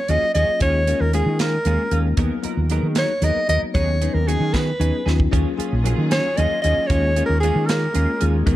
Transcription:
Already playing: C#5
0.08 D#2 F#3 A#3 C#4 F4 G#4 D#5, closed hi-hat
0.22 muted fretless electric bass stroke
0.34 D#2 F#3 A#3 C#4 F4 G#4 D#5, closed hi-hat
0.60 D#2 G#3 A#3 C#4 F4 G#4 C#5, kick, closed hi-hat
0.86 G#3 A#3 C#4 F4 G#4 A#4, closed hi-hat
1.00 D#2 A#4
1.13 G#3 A#3 C#4 F4 G#4 A#4, closed hi-hat
1.26 D#3
1.39 G#3 C#4 F4 G#4 A#4, snare, closed hi-hat
1.65 D#2 G#3 A#3 C#4 F4 G#4, closed hi-hat
1.91 D#2 G#3 A#3 C#4 F4 G#4 A#4, closed hi-hat
2.17 D#2 F#3 A#3 B3 D#4 G#4 A#4, kick, closed hi-hat
2.42 F#3 A#3 B3 D#4 F4 A#4, muted fretless electric bass stroke, closed hi-hat
2.57 D#2
2.70 F#3 A#3 B3 D#4 G#4 A#4, closed hi-hat
2.83 D#3
2.95 F#3 B3 D#4 A#4 C#5, snare, closed hi-hat
3.21 D#2 F#3 A#3 B3 D#4 G#4 A#4 D#5, closed hi-hat
3.48 D#2 F#3 A#3 B3 D#4 F#4 A#4 D#5, closed hi-hat
3.74 D#2 F#3 B3 C#4 D#4 G#4 C#5, kick, closed hi-hat
4.01 F#3 B3 C#4 D#4 G#4 B4, closed hi-hat
4.14 D#2 A#4
4.27 F#3 B3 C#4 D#4 G#4, closed hi-hat
4.40 D#3
4.54 F#3 B3 D#4 G#4 B4, kick, snare, closed hi-hat
4.79 D#2 F#3 B3 C#4 D#4 G#4, closed hi-hat
5.06 D#2 F#3 B3 C#4 D#4 F4 G#4, snare
5.20 kick
5.31 D#2 D#3 F#3 A#3 C#4 F4 G#4, kick, closed hi-hat
5.57 F#3 A#3 C#4 F4 G#4, muted fretless electric bass stroke, closed hi-hat
5.73 A#1
5.84 F#3 A#3 C#4 F4 G#4 A#4, closed hi-hat
5.98 D#3
6.11 F#3 C#4 F4 G#4 C#5, snare, closed hi-hat
6.36 D#2 F#3 A#3 C#4 F4 G#4 A#4 D#5, closed hi-hat
6.50 muted fretless electric bass stroke
6.62 D#2 F#3 A#3 C#4 F4 G#4 D#5, closed hi-hat
6.87 D#2 G#3 A#3 C#4 F4 G#4 C#5, kick, closed hi-hat
6.91 G#3 G#4
7.16 G#3 A#3 C#4 F4 G#4 A#4, closed hi-hat
7.26 D#2 A#4
7.40 G#3 A#3 C#4 F4 G#4, closed hi-hat
7.44 F4 G#4
7.55 D#3
7.67 G#3 C#4 F4 G#4 A#4, snare, closed hi-hat
7.93 D#2 G#3 A#3 C#4 F4 G#4 A#4, closed hi-hat
8.20 D#2 G#3 A#3 C#4 F4 G#4, closed hi-hat
8.46 D#2 F#3 G#3 B3 D#4 F#4 A#4, kick, closed hi-hat

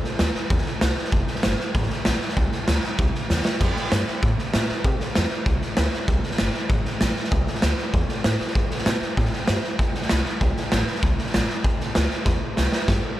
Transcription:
0.04 muted upright bass stroke, snare
0.19 D#2, snare, hi-hat pedal
0.35 muted upright bass stroke, snare
0.50 E2, kick, snare
0.58 snare
0.66 muted upright bass stroke, snare
0.81 C2, snare, hi-hat pedal
0.98 muted upright bass stroke, snare
1.05 snare
1.12 F1, kick, snare
1.27 muted upright bass stroke, snare
1.35 snare
1.43 G1, snare, hi-hat pedal
1.60 muted upright bass stroke, snare
1.75 A1, kick, snare
1.82 snare
1.90 muted upright bass stroke, snare
2.05 A#1, snare, hi-hat pedal
2.21 muted upright bass stroke, snare
2.29 snare
2.37 C2, kick, snare
2.52 muted upright bass stroke, snare
2.68 D2, snare, hi-hat pedal
2.83 muted upright bass stroke, snare
2.99 C2, kick, snare
3.15 muted upright bass stroke, snare
3.30 E2, snare, hi-hat pedal
3.45 muted upright bass stroke, snare
3.61 F2, kick, snare, crash
3.76 muted upright bass stroke, snare
3.84 snare
3.92 G2, snare, hi-hat pedal
4.08 muted upright bass stroke, snare
4.23 A2, kick, snare
4.39 muted upright bass stroke, snare
4.54 A#2, snare, hi-hat pedal
4.69 muted upright bass stroke, snare
4.84 C3, kick, snare
5.00 muted upright bass stroke, snare
5.15 F2, snare, hi-hat pedal
5.30 muted upright bass stroke, snare
5.46 C2, kick, snare
5.62 muted upright bass stroke, snare
5.77 D2, snare, hi-hat pedal
5.93 muted upright bass stroke, snare
6.08 C2, kick, snare
6.23 muted upright bass stroke, snare
6.31 snare
6.38 G1, snare, hi-hat pedal
6.54 muted upright bass stroke, snare
6.69 A1, kick, snare
6.85 muted upright bass stroke, snare
7.01 A#1, snare, hi-hat pedal
7.17 muted upright bass stroke, snare
7.24 snare
7.32 C2, kick, snare
7.47 muted upright bass stroke, snare
7.55 snare
7.62 D2, snare, hi-hat pedal
7.78 muted upright bass stroke, snare
7.94 E2, kick, snare
8.09 muted upright bass stroke, snare
8.24 A2, snare, hi-hat pedal
8.40 muted upright bass stroke, snare
8.48 snare
8.55 G2, kick, snare
8.71 muted upright bass stroke, snare
8.78 snare
8.86 B2, snare, hi-hat pedal
9.02 muted upright bass stroke, snare
9.17 A2, kick, snare
9.25 snare
9.33 muted upright bass stroke, snare
9.48 G2, snare, hi-hat pedal
9.64 muted upright bass stroke, snare
9.79 F2, kick, snare
9.95 snare
10.02 snare
10.09 C2, snare, hi-hat pedal
10.25 muted upright bass stroke, snare
10.41 C2, kick, snare
10.57 muted upright bass stroke, snare
10.72 A1, snare, hi-hat pedal
10.87 muted upright bass stroke, snare
10.95 snare
11.03 C2, kick, snare
11.19 muted upright bass stroke, snare
11.27 snare
11.34 A#1, snare, hi-hat pedal
11.50 muted upright bass stroke, snare
11.64 C2, kick, snare
11.81 muted upright bass stroke, snare
11.95 D2, snare, hi-hat pedal
12.11 muted upright bass stroke, snare
12.25 E2, kick, snare
12.42 muted upright bass stroke
12.57 C2, snare, hi-hat pedal
12.73 muted upright bass stroke, snare
12.88 G2, kick, snare
13.04 muted upright bass stroke

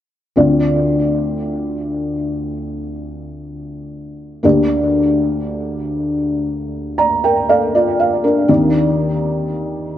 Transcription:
0.36 D2 D3 C4 F4 D5
4.43 D2 D3 A#3 G4 D5
6.98 D5 A#5
7.24 A#4 G5
7.49 A4 D5 F5
7.75 F4 D5
8.00 F5
8.24 D4 A#4
8.48 D#2 D#3 C4 D#4 D5

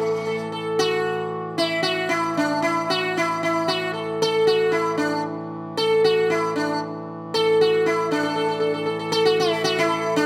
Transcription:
Already playing: A2 E3 A3
0.27 A4
0.52 A4
0.79 F#4
1.58 E4
1.83 F#4
2.09 E4
2.37 D4
2.62 E4
2.90 F#4
3.17 E4
3.43 E4
3.68 F#4
3.93 A4
4.22 A4
4.47 F#4
4.72 E4
4.98 D4
5.77 A4
6.04 F#4
6.30 E4
6.56 D4
7.34 A4
7.61 F#4
7.86 E4
8.09 A2 E3 D4 A4
8.23 A4
8.36 A4
8.49 A4
8.60 A4
8.74 A4
8.86 A4
8.99 A4
9.12 A4
9.25 F#4
9.40 E4
9.52 A4
9.64 F#4
9.79 E4
9.88 A4
10.16 D4

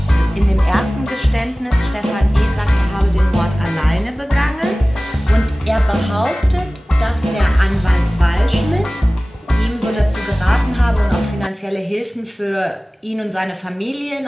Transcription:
0.08 A1 C#4 G4 B4, kick, hi-hat pedal, ride
0.27 snare
0.41 A1, muted clean electric guitar stroke, kick, ride
0.58 C#4 G4 B4, kick, ride
0.74 C#2, snare, ride
0.91 muted clean electric guitar stroke
1.06 C#4 G4 B4, ride
1.23 C#2, muted clean electric guitar stroke, kick, snare, ride
1.38 muted clean electric guitar stroke, ride
1.56 muted clean electric guitar stroke, muted slap bass stroke
1.70 A1 C#4 G4 B4, kick, ride
1.87 muted clean electric guitar stroke, ride
2.03 muted clean electric guitar stroke, snare, ride
2.19 C#2, muted clean electric guitar stroke, kick, ride
2.35 F#1 C#4 G4 B4, kick, open hi-hat, ride
2.53 G1, muted clean electric guitar stroke, ride
2.67 A1 C#4 G4 B4, kick, hi-hat pedal, ride
2.85 snare
3.00 A1, muted clean electric guitar stroke, kick, ride
3.17 C#4 G4 B4, kick, ride
3.33 G1, snare, ride
3.50 muted clean electric guitar stroke, ride
3.64 C#4 G4 B4, ride
3.82 A1, muted clean electric guitar stroke, kick, snare, ride
3.97 muted clean electric guitar stroke, ride
4.14 muted clean electric guitar stroke, muted slap bass stroke
4.29 A1 C#4 G4 B4, kick, ride
4.47 muted clean electric guitar stroke, ride
4.62 muted clean electric guitar stroke, snare, ride
4.79 A2, muted clean electric guitar stroke, kick, ride
4.95 C#4 G4 B4, open hi-hat, ride
5.13 C#2, muted clean electric guitar stroke, ride
5.27 D2 F#4 C5 E5, kick, hi-hat pedal, ride
5.45 snare, ride
5.60 D2, muted clean electric guitar stroke, ride
5.77 F#4 C5 E5, kick, ride
5.93 F#2, snare, ride
6.09 muted clean electric guitar stroke
6.24 F#4 C5 E5, ride
6.41 F#2, muted clean electric guitar stroke, kick, snare, ride
6.57 D3, muted clean electric guitar stroke, ride
6.74 muted clean electric guitar stroke
6.89 D3 F#4 C5 E5, kick, ride
7.07 D2, muted clean electric guitar stroke, ride
7.22 D3, muted clean electric guitar stroke, snare, ride
7.39 D2 F#4 C5 E5, kick
7.54 muted clean electric guitar stroke, kick, open hi-hat, ride
7.71 G1, muted clean electric guitar stroke, ride
7.87 A1 C#4 G4 B4, kick, hi-hat pedal, ride
8.05 snare, ride
8.19 A1, muted clean electric guitar stroke, kick, ride
8.36 C#4 G4 B4, kick, ride
8.53 G1, snare, ride
8.69 muted clean electric guitar stroke, ride
8.84 C#4 G4 B4, ride
9.01 A1, muted clean electric guitar stroke, kick, snare, ride
9.16 muted clean electric guitar stroke, ride
9.34 muted clean electric guitar stroke, muted slap bass stroke
9.48 A1 C#4 G4 B4, kick, ride
9.67 muted clean electric guitar stroke, ride
9.82 muted clean electric guitar stroke, snare, ride
9.98 A2, muted clean electric guitar stroke, kick, ride
10.14 C#4 G4 B4, open hi-hat, ride
10.31 G1, muted clean electric guitar stroke, ride
10.46 A1 C#4 G4 B4, kick, hi-hat pedal, ride
10.64 snare, ride
10.79 A1, muted clean electric guitar stroke, kick, ride
10.96 C#4 G4 B4, kick, ride
11.11 C#2, snare, ride
11.28 muted clean electric guitar stroke
11.43 C#4 G4 B4, ride

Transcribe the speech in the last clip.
in dem ersten Geständnis Stefan E. sagt, er habe den Mord alleine begangen und er behauptet, dass der Anwalt Waldschmidt ihm so dazu geraten habe und auch finanzielle Hilfen für ihn und seine Familie in